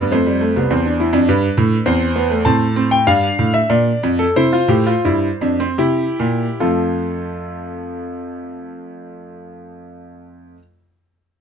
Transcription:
0.00 0.12 G2 medium
0.00 0.12 B3 medium
0.00 0.11 D5 medium
0.12 0.54 F2 medium
0.12 0.26 A3 medium
0.12 1.25 C5 medium
0.27 0.41 G3 medium
0.41 0.55 A3 medium
0.56 0.70 C2 medium
0.56 0.70 B3 medium
0.70 1.13 E2 medium
0.70 0.85 C4 medium
0.85 0.99 D4 medium
1.00 1.14 E4 medium
1.13 1.28 F2 loud
1.13 1.84 D4 medium
1.29 1.47 G2 loud
1.29 1.85 B4 medium
1.57 1.75 A2 loud
1.86 2.43 E2 loud
1.86 2.04 C4 medium
1.86 2.43 C5 medium
2.16 2.30 B3 medium
2.30 2.45 A3 medium
2.45 3.04 A2 medium
2.45 2.64 C4 medium
2.45 2.89 A5 loud
2.76 2.95 C4 medium
2.91 3.06 G5 loud
3.07 3.26 G2 medium
3.07 4.32 D4 medium
3.07 3.52 F5 loud
3.39 3.58 A2 medium
3.54 3.69 E5 loud
3.70 3.90 A#2 loud
3.70 4.17 D5 loud
4.03 4.23 F2 loud
4.19 4.35 A4 loud
4.36 4.57 C3 medium
4.36 4.52 E4 medium
4.36 5.75 C5 medium
4.53 4.69 F4 medium
4.68 4.90 A2 loud
4.68 4.86 G4 medium
4.87 5.04 F4 medium
5.05 5.27 G2 medium
5.05 5.27 E4 medium
5.41 5.65 F2 medium
5.41 5.59 D4 medium
5.60 5.78 C4 medium
5.78 6.03 C3 medium
5.78 6.58 E4 medium
5.78 6.57 G4 medium
6.20 6.45 A#2 medium
6.60 10.54 F2 medium
6.60 10.57 F3 medium
6.60 10.57 A3 medium
6.60 10.54 F4 medium
6.60 10.54 A4 medium

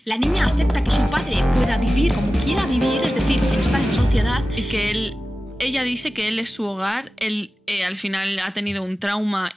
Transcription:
0.23 0.45 G1 loud
0.23 2.09 G3 medium
0.23 2.09 A#3 medium
0.23 2.09 D4 medium
0.23 3.94 A4 medium
0.23 kick loud
0.23 snare soft
0.23 closed hi-hat medium
0.23 tambourine soft
0.23 riser medium
0.38 closed hi-hat medium
0.38 tambourine soft
0.47 0.82 A#1 loud
0.47 open hi-hat loud
0.47 tambourine medium
0.61 0.75 A#3 medium
0.61 0.75 D4 medium
0.61 0.75 G4 medium
0.61 0.75 A4 medium
0.61 tambourine soft
0.70 kick loud
0.70 closed hi-hat medium
0.70 tambourine soft
0.84 1.06 G1 medium
0.93 1.38 A#3 medium
0.93 1.38 D4 medium
0.93 1.38 G4 medium
0.93 1.38 A4 loud
0.93 1.14 G5 medium
0.93 snare medium
0.93 open hi-hat medium
0.93 tambourine medium
1.08 closed hi-hat medium
1.08 tambourine soft
1.17 kick loud
1.17 snare medium
1.17 closed hi-hat medium
1.17 tambourine soft
1.31 1.62 F1 medium
1.31 closed hi-hat soft
1.31 tambourine soft
1.40 1.52 A#3 medium
1.40 1.52 D4 medium
1.40 1.52 G4 medium
1.40 1.52 A#4 medium
1.40 1.61 G5 medium
1.40 open hi-hat loud
1.40 tambourine medium
1.55 snare medium
1.55 tambourine soft
1.64 2.09 G1 medium
1.64 2.16 F5 medium
1.64 kick loud
1.64 closed hi-hat medium
1.64 tambourine soft
1.78 1.86 A#3 medium
1.78 1.86 D4 medium
1.78 1.86 G4 medium
1.78 1.86 A4 loud
1.78 tambourine soft
1.87 snare medium
1.87 open hi-hat medium
1.87 tambourine medium
2.02 closed hi-hat soft
2.02 tambourine soft
2.11 2.33 G1 loud
2.11 3.96 G3 medium
2.11 3.96 C4 medium
2.11 3.96 E4 medium
2.11 kick loud
2.11 snare medium
2.11 closed hi-hat medium
2.11 tambourine soft
2.25 closed hi-hat medium
2.25 tambourine soft
2.34 2.70 C2 loud
2.34 snare medium
2.34 open hi-hat loud
2.34 tambourine medium
2.48 2.62 A3 medium
2.48 2.62 E4 medium
2.48 2.62 G4 medium
2.48 2.62 C5 medium
2.48 tambourine soft
2.57 kick loud
2.57 snare medium
2.57 closed hi-hat medium
2.57 tambourine soft
2.81 2.93 A3 medium
2.81 2.93 E4 medium
2.81 2.93 G4 medium
2.81 2.93 C5 loud
2.81 2.90 C5 medium
2.81 snare medium
2.81 open hi-hat medium
2.81 tambourine medium
2.95 3.01 C5 medium
2.95 closed hi-hat medium
2.95 tambourine soft
3.04 kick loud
3.04 snare medium
3.04 closed hi-hat medium
3.04 tambourine soft
3.19 3.63 A1 loud
3.19 snare medium
3.19 closed hi-hat soft
3.19 tambourine soft
3.28 kick medium
3.28 snare medium
3.28 open hi-hat loud
3.28 tambourine medium
3.42 3.75 C5 loud
3.42 snare medium
3.42 tambourine soft
3.51 kick loud
3.51 snare loud
3.51 closed hi-hat medium
3.51 tambourine soft
3.59 snare medium
3.66 3.97 C2 loud
3.66 snare medium
3.66 tambourine soft
3.70 snare medium
3.75 snare loud
3.75 open hi-hat loud
3.75 tambourine medium
3.82 snare medium
3.89 snare loud
3.89 closed hi-hat soft
3.89 tambourine soft
3.94 snare loud
3.98 4.20 G1 loud
3.98 4.17 A#3 medium
3.98 4.17 D4 medium
3.98 4.17 G4 medium
3.98 4.17 A4 loud
3.98 kick loud
3.98 floor tom loud
3.98 impact medium

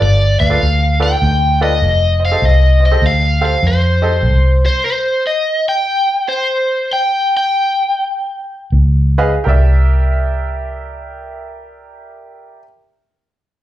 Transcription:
0.02 0.35 G1 medium
0.02 0.39 D5 medium
0.39 0.59 D2 medium
0.39 0.45 B4 soft
0.39 0.46 D5 soft
0.39 1.02 F5 loud
0.50 0.62 F4 medium
0.50 0.61 A4 medium
0.50 0.61 B4 medium
0.50 0.62 D5 medium
0.62 1.15 D2 medium
1.00 1.11 F4 medium
1.00 1.11 A4 medium
1.00 1.11 B4 medium
1.00 1.11 D5 medium
1.00 1.62 G5 loud
1.22 1.83 D2 medium
1.61 1.72 F4 medium
1.61 1.72 A4 medium
1.61 1.72 B4 medium
1.61 1.72 D5 medium
1.61 2.25 D#5 loud
1.82 2.35 F1 medium
2.19 2.25 C5 soft
2.19 2.25 D#5 soft
2.25 2.45 F5 medium
2.31 2.42 G4 medium
2.31 2.43 A4 medium
2.31 2.43 C5 medium
2.31 2.43 D#5 medium
2.42 2.95 C2 medium
2.42 2.85 D#5 medium
2.80 2.86 C5 soft
2.80 2.86 D#5 soft
2.86 3.05 D#5 medium
2.91 3.03 G4 medium
2.91 3.02 A4 medium
2.91 3.02 C5 medium
2.91 3.02 D#5 medium
3.02 3.55 D2 medium
3.06 3.43 F5 medium
3.41 3.52 G4 medium
3.41 3.52 A4 medium
3.41 3.52 C5 medium
3.41 3.52 F5 medium
3.45 3.66 F5 medium
3.63 4.24 F2 medium
3.67 4.65 C5 medium
4.02 4.12 G4 medium
4.02 4.13 A4 medium
4.02 4.12 C5 medium
4.02 4.12 D#5 medium
4.23 4.68 C2 medium
4.66 4.84 C5 medium
4.86 5.24 C5 medium
5.27 5.65 D#5 medium
5.69 6.27 G5 loud
6.29 6.90 C5 medium
6.93 7.34 G5 medium
7.37 8.70 G5 medium
8.72 9.37 C#2 medium
9.18 9.32 G#4 medium
9.18 9.32 B4 medium
9.18 9.32 D#5 medium
9.18 9.32 F5 medium
9.44 12.60 C2 medium
9.44 12.58 G4 medium
9.44 12.59 A#4 medium
9.44 12.61 D5 medium
9.49 12.63 E5 medium

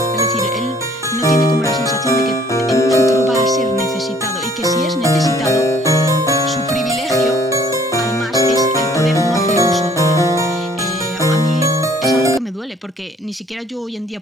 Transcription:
0.00 0.75 A#2 medium
0.00 0.18 C5 medium
0.18 0.38 C#5 medium
0.39 0.80 C5 medium
0.81 1.01 A#4 medium
1.03 1.23 G#4 medium
1.23 1.52 D#3 medium
1.23 1.58 G4 medium
1.64 1.94 C#3 medium
1.64 1.85 A#4 medium
1.86 2.06 G#4 medium
2.06 2.36 C3 soft
2.06 2.91 G4 medium
2.50 2.69 A#2 medium
2.69 2.90 C3 medium
2.91 4.13 C3 medium
2.91 3.35 D#5 medium
3.35 3.77 C5 medium
3.78 4.19 A#4 medium
4.21 4.41 G#4 medium
4.43 4.62 A#4 medium
4.63 4.92 F3 medium
4.63 5.04 C5 medium
5.04 5.22 D#3 medium
5.04 5.38 F5 medium
5.24 5.43 C#3 medium
5.45 5.74 C3 medium
5.45 5.85 D#5 medium
5.85 6.14 D#3 medium
5.85 6.05 C#5 medium
6.08 6.26 C5 medium
6.27 6.86 C#3 medium
6.27 6.68 C#5 medium
6.69 6.88 D#5 medium
6.90 7.09 F5 medium
7.10 7.69 C3 medium
7.10 7.45 D#5 medium
7.52 7.72 C#5 medium
7.72 7.92 C5 medium
7.92 8.21 A#2 medium
7.92 8.27 A#4 medium
8.34 8.63 C3 medium
8.34 8.54 C#5 medium
8.56 8.75 C5 medium
8.75 8.94 C#3 medium
8.75 9.50 A#4 medium
8.95 9.14 D#3 medium
9.15 9.35 F3 medium
9.35 9.54 G3 medium
9.49 9.55 D#5 medium
9.56 9.85 F3 medium
9.56 9.97 C#5 medium
9.96 10.16 D#3 medium
9.96 10.38 C5 medium
10.17 10.91 F3 medium
10.37 10.72 A#4 medium
10.79 10.99 G#4 medium
11.01 11.20 A#4 medium
11.20 11.79 D#3 medium
11.20 11.62 C5 medium
11.62 11.82 C#5 medium
11.83 12.03 D#5 medium
12.03 12.38 C3 medium
12.03 12.24 G5 medium
12.25 12.38 F5 medium

